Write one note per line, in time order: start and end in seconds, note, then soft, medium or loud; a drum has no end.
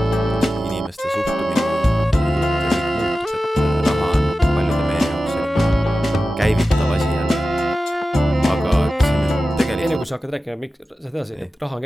0.00 0.81 A1 medium
0.00 0.86 G3 medium
0.00 0.86 C#4 medium
0.00 0.86 E4 medium
0.00 0.69 A4 medium
0.11 0.27 E3 medium
0.11 0.28 A3 medium
0.11 0.27 C#4 medium
0.11 0.25 G4 medium
0.11 closed hi-hat medium
0.27 0.40 A3 soft
0.27 0.40 C#4 soft
0.27 0.40 G4 medium
0.41 muted clean electric guitar stroke soft
0.41 snare loud
0.41 closed hi-hat medium
0.57 muted clean electric guitar stroke soft
0.69 muted clean electric guitar stroke soft
0.69 closed hi-hat medium
0.85 muted clean electric guitar stroke soft
0.98 1.52 C#5 loud
0.98 closed hi-hat medium
1.14 muted clean electric guitar stroke soft
1.27 1.42 E3 medium
1.27 2.04 G3 medium
1.27 1.43 A3 medium
1.27 2.04 C#4 medium
1.27 1.42 C#4 medium
1.27 2.04 E4 medium
1.27 1.41 G4 medium
1.27 closed hi-hat medium
1.43 muted clean electric guitar stroke soft
1.55 1.74 E3 medium
1.55 1.74 A3 medium
1.55 1.74 C#4 medium
1.55 1.74 G4 medium
1.55 2.09 C#5 loud
1.55 snare loud
1.55 closed hi-hat medium
1.84 2.09 A1 medium
1.84 muted clean electric guitar stroke soft
1.84 kick medium
1.84 closed hi-hat medium
2.00 muted clean electric guitar stroke soft
2.13 3.10 D2 medium
2.13 2.31 E3 medium
2.13 3.15 F3 medium
2.13 2.31 A3 medium
2.13 3.15 C4 medium
2.13 2.31 C4 medium
2.13 3.27 F4 loud
2.13 2.32 F4 medium
2.13 3.15 E5 medium
2.13 kick medium
2.13 closed hi-hat medium
2.42 2.57 E3 medium
2.42 2.58 A3 medium
2.42 2.58 C4 medium
2.42 2.57 F4 medium
2.42 closed hi-hat medium
2.58 2.70 A3 soft
2.58 2.71 C4 soft
2.58 2.71 F4 soft
2.70 muted clean electric guitar stroke soft
2.70 snare loud
2.70 closed hi-hat medium
2.87 muted clean electric guitar stroke soft
2.99 muted clean electric guitar stroke soft
2.99 closed hi-hat medium
3.15 muted clean electric guitar stroke soft
3.26 3.82 A4 loud
3.26 closed hi-hat medium
3.44 muted clean electric guitar stroke soft
3.56 4.05 D2 medium
3.56 3.72 E3 medium
3.56 4.33 F3 medium
3.56 3.72 A3 medium
3.56 4.33 C4 medium
3.56 3.72 C4 medium
3.56 4.33 E4 medium
3.56 3.71 F4 medium
3.56 closed hi-hat medium
3.83 4.03 E3 medium
3.83 4.04 A3 medium
3.83 4.04 C4 medium
3.83 4.04 F4 medium
3.83 4.37 A4 medium
3.83 snare loud
3.83 closed hi-hat medium
4.13 4.27 D2 loud
4.13 muted clean electric guitar stroke soft
4.13 kick medium
4.13 closed hi-hat medium
4.29 muted clean electric guitar stroke soft
4.40 5.39 D2 loud
4.40 4.60 E3 medium
4.40 5.44 F3 medium
4.40 4.60 A3 medium
4.40 5.45 C4 medium
4.40 4.61 C4 medium
4.40 5.45 E4 medium
4.40 4.71 F4 medium
4.40 4.61 F4 medium
4.40 kick medium
4.40 closed hi-hat medium
4.70 4.86 E3 medium
4.70 4.86 A3 medium
4.70 4.86 C4 medium
4.70 5.29 D4 medium
4.70 4.84 F4 medium
4.70 closed hi-hat medium
4.86 4.98 A3 soft
4.86 4.98 C4 soft
4.86 4.99 F4 soft
4.99 muted clean electric guitar stroke soft
4.99 snare loud
4.99 closed hi-hat medium
5.14 muted clean electric guitar stroke soft
5.28 6.43 C#4 medium
5.28 muted clean electric guitar stroke soft
5.28 closed hi-hat medium
5.42 muted clean electric guitar stroke soft
5.55 6.30 A1 medium
5.55 5.72 E3 medium
5.55 5.83 G3 medium
5.55 5.71 A3 medium
5.55 5.71 C#4 medium
5.55 5.83 C#4 medium
5.55 5.83 E4 medium
5.55 5.70 G4 medium
5.55 snare medium
5.71 muted clean electric guitar stroke soft
5.71 kick soft
5.84 6.00 E3 medium
5.84 6.63 G3 medium
5.84 6.00 A3 medium
5.84 5.99 C#4 medium
5.84 6.63 C#4 medium
5.84 6.63 E4 medium
5.84 5.99 G4 medium
6.00 muted clean electric guitar stroke soft
6.00 snare medium
6.13 6.32 E3 medium
6.13 6.32 A3 medium
6.13 6.32 C#4 medium
6.13 6.33 G4 medium
6.13 mid tom medium
6.42 6.67 A1 medium
6.42 muted clean electric guitar stroke soft
6.42 floor tom medium
6.58 muted clean electric guitar stroke soft
6.58 snare medium
6.71 7.68 D2 medium
6.71 7.73 F3 medium
6.71 6.89 F3 medium
6.71 7.73 C4 medium
6.71 6.89 C4 medium
6.71 6.90 E4 medium
6.71 6.90 A4 medium
6.71 7.73 E5 medium
6.71 kick loud
6.71 crash medium
7.00 7.16 F3 medium
7.00 7.16 C4 medium
7.00 7.15 E4 medium
7.00 7.14 A4 medium
7.00 closed hi-hat medium
7.15 7.28 C4 soft
7.15 7.29 E4 soft
7.15 7.29 A4 medium
7.29 8.18 F4 medium
7.29 muted clean electric guitar stroke soft
7.29 snare loud
7.29 closed hi-hat medium
7.45 muted clean electric guitar stroke soft
7.58 muted clean electric guitar stroke soft
7.58 closed hi-hat medium
7.73 muted clean electric guitar stroke soft
7.86 closed hi-hat medium
8.02 muted clean electric guitar stroke soft
8.13 8.63 D2 medium
8.13 8.91 F3 medium
8.13 8.30 F3 medium
8.13 8.91 C4 medium
8.13 8.30 C4 medium
8.13 8.34 D4 medium
8.13 8.91 E4 medium
8.13 8.29 E4 medium
8.13 8.29 A4 medium
8.13 closed hi-hat medium
8.30 8.62 C4 medium
8.30 muted clean electric guitar stroke soft
8.43 8.61 F3 medium
8.43 8.62 C4 medium
8.43 8.62 E4 medium
8.43 8.62 A4 medium
8.43 snare loud
8.43 closed hi-hat medium
8.61 8.91 A3 medium
8.72 8.85 D2 loud
8.72 muted clean electric guitar stroke soft
8.72 kick medium
8.72 closed hi-hat medium
8.87 9.01 C4 medium
8.87 muted clean electric guitar stroke soft
9.00 9.98 D2 medium
9.00 10.02 F3 medium
9.00 9.18 F3 medium
9.00 10.03 C4 medium
9.00 9.19 C4 medium
9.00 9.58 D4 medium
9.00 10.02 E4 medium
9.00 9.19 E4 medium
9.00 9.19 A4 medium
9.00 kick loud
9.00 closed hi-hat medium
9.28 9.45 F3 medium
9.28 9.45 C4 medium
9.28 9.45 E4 medium
9.28 9.43 A4 medium
9.28 closed hi-hat medium
9.44 9.57 C4 soft
9.44 9.57 E4 soft
9.44 9.57 A4 medium
9.57 muted clean electric guitar stroke soft
9.57 snare loud
9.57 closed hi-hat medium
9.73 muted clean electric guitar stroke soft
9.86 muted clean electric guitar stroke soft
9.86 closed hi-hat medium
10.02 muted clean electric guitar stroke soft